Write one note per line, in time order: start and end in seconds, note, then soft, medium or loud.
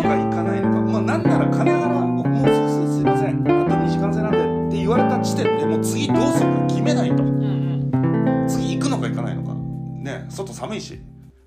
0.00 0.62 A2 medium
0.00 0.45 G3 soft
0.05 1.24 G4 medium
0.46 1.25 G3 soft
0.63 1.24 A2 medium
1.25 1.84 C#3 medium
1.25 2.43 F3 soft
1.25 2.43 B3 soft
1.25 2.43 D#4 soft
1.25 1.65 F4 soft
1.66 2.45 F4 medium
1.84 2.24 B2 medium
2.25 2.44 C#3 medium
2.44 3.44 D3 medium
2.44 3.64 A3 soft
2.44 3.64 C4 soft
2.44 3.06 A4 loud
3.05 3.46 C3 medium
3.05 3.23 G4 medium
3.46 3.66 D3 medium
3.46 3.68 F4 medium
3.66 4.29 E2 medium
3.66 4.92 E3 soft
3.66 4.95 G3 soft
3.66 4.93 D4 soft
3.70 4.31 G4 medium
4.30 4.95 E2 medium
4.30 4.96 A4 medium
4.95 5.61 A2 medium
4.95 6.33 E3 soft
4.95 6.36 G3 soft
4.95 6.33 C#4 soft
4.95 5.42 G4 medium
5.45 6.13 A4 medium
5.63 6.09 A2 medium
6.09 6.34 B2 medium
6.14 6.37 E4 medium
6.34 7.09 C#3 medium
6.34 7.91 F3 soft
6.34 6.85 B3 soft
6.34 7.91 D#4 soft
6.41 7.97 F4 medium
6.86 7.91 B3 soft
7.10 7.90 C#3 medium
7.93 11.30 C3 medium
8.04 11.30 E3 medium
8.14 11.30 A3 soft
8.27 11.30 C4 medium